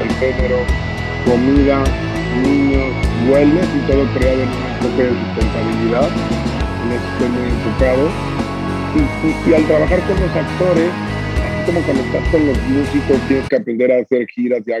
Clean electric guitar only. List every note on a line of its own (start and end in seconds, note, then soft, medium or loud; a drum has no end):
0.00 1.84 E3 medium
0.00 1.88 G#3 medium
0.00 1.86 B3 medium
1.85 6.58 A2 medium
1.85 6.59 E3 medium
1.85 6.60 C#4 medium
1.85 6.60 E4 medium
6.58 7.18 F#2 medium
6.58 7.20 C#3 medium
6.58 7.07 E3 medium
6.58 7.05 A3 loud
6.63 7.03 E4 medium
7.04 7.21 E3 medium
7.04 7.21 A3 medium
7.04 7.22 E4 medium
7.20 7.64 F#2 medium
7.20 7.48 C#3 medium
7.20 7.36 E3 medium
7.20 7.34 A3 medium
7.20 7.32 E4 loud
7.33 7.48 E3 medium
7.33 7.48 A3 medium
7.33 7.49 E4 medium
7.49 muted clean electric guitar stroke soft
7.63 7.95 E3 medium
7.63 7.93 A3 medium
7.63 7.91 E4 medium
7.92 8.06 E3 medium
7.92 8.08 A3 medium
7.92 8.09 E4 medium
8.07 8.36 C#3 medium
8.07 8.37 E3 medium
8.07 8.38 A3 medium
8.07 8.38 E4 medium
8.36 8.82 F#2 medium
8.36 8.66 C#3 medium
8.36 8.55 E3 medium
8.36 8.53 A3 medium
8.36 8.51 E4 medium
8.52 8.69 A3 medium
8.52 8.70 E4 medium
8.56 8.68 E3 medium
8.67 8.96 C#3 medium
8.67 8.85 E3 medium
8.67 8.83 A3 medium
8.71 8.81 E4 medium
8.82 8.98 E3 medium
8.82 8.97 A3 medium
8.82 8.96 E4 medium
8.98 9.57 G#2 medium
8.98 9.58 D#3 medium
8.98 9.45 G#3 medium
8.98 9.44 B3 medium
8.98 9.42 D#4 medium
9.42 9.60 G#3 medium
9.42 9.60 B3 medium
9.42 9.61 D#4 medium
9.58 10.02 G#2 medium
9.58 9.86 D#3 medium
9.58 9.74 G#3 medium
9.58 9.73 B3 medium
9.58 9.71 D#4 medium
9.71 9.88 G#3 medium
9.71 9.88 B3 medium
9.71 9.89 D#4 medium
9.88 muted clean electric guitar stroke soft
10.01 10.34 B3 medium
10.01 10.31 D#4 medium
10.05 10.36 G#3 medium
10.33 10.48 G#3 medium
10.33 10.49 B3 medium
10.33 10.49 D#4 medium
10.47 10.76 D#3 medium
10.47 10.78 G#3 medium
10.47 10.79 B3 medium
10.47 10.78 D#4 medium
10.76 11.21 G#2 medium
10.76 11.04 D#3 medium
10.76 10.93 G#3 loud
10.76 10.92 B3 loud
10.76 10.89 D#4 medium
10.90 11.06 G#3 medium
10.90 11.08 B3 medium
10.90 11.07 D#4 medium
11.05 11.34 D#3 medium
11.05 11.24 G#3 medium
11.05 11.22 B3 medium
11.05 11.20 D#4 medium
11.21 11.37 G#3 medium
11.21 11.37 B3 medium
11.21 11.34 D#4 medium
11.36 11.94 E3 medium
11.36 11.84 G#3 medium
11.36 11.82 B3 loud
11.82 11.96 G#3 medium
11.82 11.97 B3 medium
11.95 12.26 E3 medium
11.95 12.13 G#3 medium
11.95 12.11 B3 medium
12.12 12.26 G#3 medium
12.12 12.26 B3 medium
12.26 muted clean electric guitar stroke soft
12.42 12.73 G#3 medium
12.42 12.71 B3 medium
12.72 12.85 G#3 medium
12.72 12.85 B3 medium
12.83 13.11 E3 medium
12.83 13.13 G#3 medium
12.83 13.14 B3 medium
13.12 13.43 E3 medium
13.12 13.31 G#3 loud
13.12 13.29 B3 loud
13.30 13.43 G#3 medium
13.30 13.45 B3 medium
13.44 13.49 E3 medium
13.44 13.49 G#3 medium
13.44 13.49 B3 medium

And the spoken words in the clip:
el género, comida, niños, wellness y todo creado en un enfoque de sustentabilidad. En eso estoy muy enfocado. Y, y, al trabajar con los actores, así como cuando estás con los músicos tienes que aprender a hacer giras y a